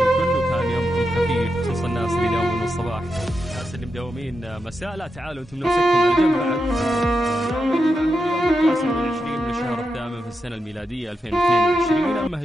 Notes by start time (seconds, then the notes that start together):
Already playing: F1 C5
0.62 A#4
1.64 G#4
1.70 F4
5.64 F4
6.17 D#4
6.35 C4
6.70 A#3
7.43 C4
7.73 F4
7.78 D#4
7.95 D#4
8.13 F4
8.49 D#4
8.68 C4
8.87 A#3
9.23 A#3
11.32 F4
11.88 D#4
12.05 C4